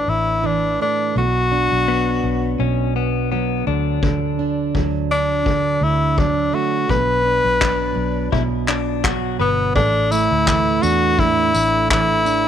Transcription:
0.00 1.16 A2 medium
0.00 0.42 E3 medium
0.00 0.11 D4 medium
0.00 1.51 D4 medium
0.08 0.76 A1 medium
0.08 0.47 E4 medium
0.44 1.24 E3 medium
0.44 0.81 D4 medium
0.81 1.24 A3 soft
0.81 1.14 D4 medium
1.15 1.67 B1 medium
1.15 2.59 B2 medium
1.15 2.56 F#4 medium
1.52 4.39 D4 medium
1.72 2.20 B1 medium
1.88 3.32 F#3 medium
1.88 2.62 B3 medium
2.24 2.57 B1 medium
2.59 3.63 B1 medium
2.59 3.66 B2 medium
2.59 2.93 C#4 medium
2.96 3.30 B3 medium
3.32 4.74 F#3 medium
3.32 3.67 B3 medium
3.67 4.71 D2 medium
3.67 4.02 D3 medium
3.67 4.90 D4 medium
4.03 5.46 D3 medium
4.03 kick loud
4.39 7.25 D4 medium
4.75 5.78 D2 medium
4.75 6.17 F#3 medium
4.75 kick medium
5.11 5.85 D4 medium
5.46 6.89 D3 medium
5.46 kick medium
5.81 6.49 D2 loud
5.81 6.20 E4 medium
6.18 7.61 F#3 medium
6.18 6.56 D4 medium
6.18 kick loud
6.53 6.97 A3 medium
6.53 6.90 F#4 medium
6.89 7.41 B1 medium
6.89 8.32 B2 medium
6.89 8.29 B4 medium
6.89 kick loud
7.25 10.50 D4 medium
7.44 7.92 B1 medium
7.61 9.02 F#3 medium
7.61 8.29 D4 medium
7.61 kick medium
7.61 clap loud
7.96 8.29 B1 medium
8.32 9.36 B1 medium
8.32 9.84 B2 medium
8.32 8.42 E4 medium
8.32 kick medium
8.68 9.05 D4 medium
8.68 clap medium
9.04 9.83 F#3 medium
9.04 9.39 F#4 medium
9.04 kick loud
9.04 clap loud
9.39 9.72 G1 medium
9.39 9.83 B3 medium
9.39 9.74 B3 medium
9.39 9.49 B4 medium
9.75 10.27 A1 loud
9.75 11.18 A2 medium
9.75 10.13 D4 medium
9.75 12.48 A4 medium
9.75 kick loud
10.11 11.53 A3 medium
10.11 10.84 E4 loud
10.11 tambourine medium
10.31 10.79 D2 medium
10.47 11.89 E3 medium
10.47 kick medium
10.47 clap medium
10.82 11.51 E2 medium
10.82 12.25 D4 medium
10.82 11.21 F#4 loud
10.82 tambourine medium
11.19 12.48 A2 medium
11.19 11.90 E4 loud
11.19 kick loud
11.54 12.48 A1 medium
11.54 12.48 A3 medium
11.54 tambourine medium
11.90 12.48 E3 medium
11.90 12.48 E4 loud
11.90 kick loud
11.90 clap loud
12.25 12.48 D4 medium
12.25 tambourine medium

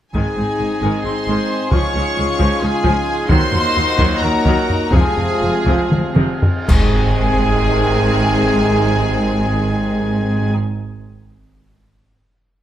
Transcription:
0.13 0.23 G#1 medium
0.13 0.23 G#2 soft
0.13 3.27 G#2 soft
0.13 0.35 D#3 soft
0.13 0.35 G#3 soft
0.13 3.27 G#3 soft
0.13 1.68 C4 soft
0.13 1.69 C4 soft
0.13 1.68 D#4 soft
0.13 3.26 G#4 soft
0.13 3.27 G#4 soft
0.13 1.01 G#4 medium
0.13 3.26 G#5 soft
0.13 1.01 G#5 medium
0.13 taiko medium
0.37 0.45 G#1 soft
0.37 0.46 G#2 soft
0.37 0.45 G#3 soft
0.37 0.45 C4 soft
0.59 0.68 G#1 soft
0.59 0.68 G#2 soft
0.59 0.67 G#3 soft
0.82 0.90 G#1 medium
0.82 0.90 G#2 medium
0.82 1.03 D#3 medium
0.82 1.03 G#3 soft
1.05 1.13 G#1 soft
1.05 1.13 G#2 soft
1.05 1.13 G#3 soft
1.05 1.13 C4 soft
1.05 1.72 C5 medium
1.05 1.72 C6 medium
1.28 1.36 G#1 medium
1.28 1.36 G#2 medium
1.28 1.48 D#3 medium
1.28 1.49 G#3 medium
1.71 1.80 C#2 medium
1.71 1.93 F3 medium
1.71 3.27 C#4 medium
1.71 3.31 C#4 medium
1.71 3.27 F4 medium
1.71 3.30 F4 medium
1.71 3.31 F4 medium
1.71 2.61 C#5 medium
1.71 2.61 C#6 medium
1.71 taiko medium
1.94 2.02 C#2 soft
1.94 2.03 C#2 soft
1.94 2.03 F3 soft
1.94 2.03 C#4 soft
2.17 2.25 C#2 soft
2.17 2.26 F3 soft
2.17 2.26 G#3 soft
2.39 2.48 C#2 medium
2.39 2.61 F3 medium
2.39 taiko medium
2.62 2.70 C#2 medium
2.62 2.71 C#2 soft
2.62 2.71 F3 medium
2.62 2.71 C#4 soft
2.62 3.30 G#4 medium
2.62 3.30 G#5 medium
2.84 2.93 C#2 medium
2.84 3.06 F3 medium
2.84 taiko medium
3.28 3.38 D#2 medium
3.28 3.39 D#2 medium
3.28 4.93 A#2 medium
3.28 3.51 D#3 medium
3.28 3.51 F#3 medium
3.28 4.93 F#3 medium
3.28 4.93 A#3 medium
3.28 4.90 A#3 medium
3.28 4.89 D#4 medium
3.28 4.90 D#4 medium
3.28 4.93 D#4 medium
3.28 4.93 F#4 medium
3.28 4.93 A#4 medium
3.28 4.20 C5 medium
3.28 4.93 F#5 medium
3.28 4.20 C6 loud
3.28 taiko medium
3.52 3.61 D#2 medium
3.52 3.60 F#3 medium
3.52 3.61 A#3 medium
3.52 taiko low soft
3.75 3.84 D#2 medium
3.75 3.84 F#3 medium
3.98 4.07 D#2 medium
3.98 4.21 D#3 medium
3.98 4.21 F#3 medium
3.98 taiko medium
4.21 4.30 D#2 medium
4.21 4.31 F#3 medium
4.21 4.31 A#3 medium
4.21 4.93 A#4 medium
4.21 4.93 A#5 medium
4.45 4.53 D#2 medium
4.45 4.68 D#3 medium
4.45 4.68 F#3 medium
4.45 taiko medium
4.70 taiko low medium
4.92 5.01 F1 medium
4.92 5.01 F2 medium
4.92 6.40 C3 medium
4.92 5.16 C3 medium
4.92 6.40 F3 medium
4.92 5.15 F3 medium
4.92 6.43 G#3 medium
4.92 6.46 C4 medium
4.92 6.68 C4 medium
4.92 6.43 F4 medium
4.92 6.70 F4 medium
4.92 6.46 G#4 medium
4.92 5.90 G#4 medium
4.92 6.69 G#4 medium
4.92 6.70 F5 medium
4.92 5.92 G#5 medium
4.92 taiko loud
5.17 5.25 F1 medium
5.17 5.25 F2 medium
5.17 5.25 F3 soft
5.17 5.25 G#3 medium
5.17 taiko low medium
5.41 5.49 F1 soft
5.41 5.50 F2 medium
5.41 5.49 F3 medium
5.66 5.74 F1 medium
5.66 5.74 F2 medium
5.66 5.90 C3 medium
5.66 5.90 F3 medium
5.66 taiko medium
5.91 5.99 F1 medium
5.91 5.99 F2 medium
5.91 5.99 F3 soft
5.91 5.99 G#3 medium
5.91 taiko mid medium
6.16 6.25 F1 medium
6.16 6.25 F2 medium
6.16 6.42 C3 medium
6.16 6.42 F3 medium
6.16 taiko mid medium
6.42 taiko low medium
6.67 10.53 G#1 medium
6.67 10.52 G#2 medium
6.67 10.51 C3 medium
6.67 10.51 D#3 medium
6.67 10.52 D#3 medium
6.67 10.52 G#3 medium
6.67 10.53 G#3 medium
6.67 10.54 C4 medium
6.67 10.53 D#4 medium
6.67 10.53 G#4 medium
6.67 10.54 G#4 medium
6.67 10.52 G#5 medium
6.67 10.53 G#5 medium
6.67 concert bass drum medium
6.67 taiko loud
6.67 crash medium

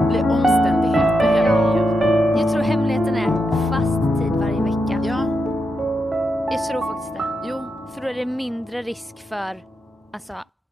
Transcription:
0.00 0.91 A1 soft
0.00 0.39 E2 soft
0.00 0.47 A3 soft
0.00 0.24 C#4 soft
0.00 0.15 E4 soft
0.00 0.48 C#5 medium
0.24 0.63 C#4 soft
0.44 0.87 A3 soft
0.44 0.96 F#5 medium
0.71 0.97 E4 soft
0.94 3.24 A1 soft
0.94 1.22 E5 medium
1.20 1.65 A3 soft
1.20 1.48 D5 medium
1.45 1.93 A2 soft
1.45 2.03 C#5 medium
1.75 2.22 F4 soft
2.01 2.53 A2 soft
2.01 3.27 D5 medium
2.34 2.86 A3 soft
2.65 3.16 A2 soft
2.97 3.28 F4 soft
3.25 6.98 A1 soft
3.25 5.44 A4 soft
3.52 7.22 E2 soft
3.77 7.47 A2 soft
4.02 7.72 C#3 soft
4.30 8.01 E3 soft
4.58 8.28 A3 soft
4.88 8.58 C#4 soft
5.16 8.87 E4 soft
5.46 9.16 A4 soft
5.79 9.49 C#5 soft
6.12 9.49 E5 soft
6.48 9.50 A5 soft
6.81 9.50 C#6 soft
7.20 9.51 E6 soft

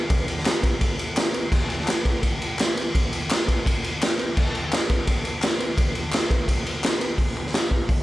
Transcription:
0.10 kick loud
0.10 ride medium
0.28 ride medium
0.38 snare soft
0.45 snare loud
0.45 clap medium
0.45 ride medium
0.63 kick medium
0.63 ride medium
0.81 kick medium
0.81 ride medium
0.99 ride medium
1.16 snare loud
1.16 clap loud
1.16 ride medium
1.34 ride medium
1.52 kick loud
1.52 crash medium
1.70 ride medium
1.80 snare soft
1.87 snare medium
1.87 clap loud
1.87 ride medium
2.05 kick medium
2.05 ride medium
2.23 kick medium
2.23 ride medium
2.42 ride medium
2.59 snare loud
2.59 clap loud
2.59 ride loud
2.77 ride medium
2.95 kick loud
2.95 ride medium
3.13 ride medium
3.30 snare loud
3.30 clap loud
3.30 ride loud
3.48 kick medium
3.48 ride medium
3.66 kick medium
3.66 ride loud
3.84 ride medium
4.02 snare loud
4.02 clap loud
4.02 ride loud
4.19 ride medium
4.37 kick loud
4.37 crash medium
4.55 ride medium
4.72 snare loud
4.72 clap loud
4.72 ride medium
4.90 kick medium
4.90 ride medium
5.07 kick medium
5.07 ride medium
5.25 ride medium
5.42 snare loud
5.42 clap loud
5.42 ride loud
5.60 ride medium
5.78 kick loud
5.78 ride medium
5.95 ride medium
6.12 snare loud
6.12 clap medium
6.12 ride medium
6.30 kick medium
6.30 ride medium
6.48 kick medium
6.48 ride medium
6.66 ride medium
6.83 snare loud
6.83 clap loud
6.83 ride loud
7.01 ride medium
7.18 kick medium
7.18 open hi-hat soft
7.37 clap medium
7.46 snare soft
7.53 snare loud
7.53 clap medium
7.53 open hi-hat soft
7.71 kick medium
7.89 kick loud
7.89 open hi-hat medium

